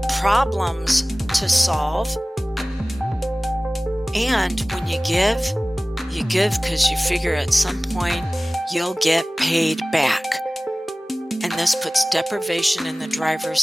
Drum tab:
HH |x--x--x-x-xx--o-|x--x--x-x--x--x-|x--x--x-x-xx--x-|x--x--x-x--x--x-|
CP |--------x---x---|--------x-------|------------x---|--------x-------|

HH |x--x--x-x-xx--o-|x--x--x-x--x--x-|x--x--x-x-xx--x-|x--x--x-x--x--x-|
CP |--------x---x---|--------x-------|------------x---|--------x-------|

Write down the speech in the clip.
problems to solve. And when you give, you give because you figure at some point you'll get paid back. And this puts deprivation in the driver's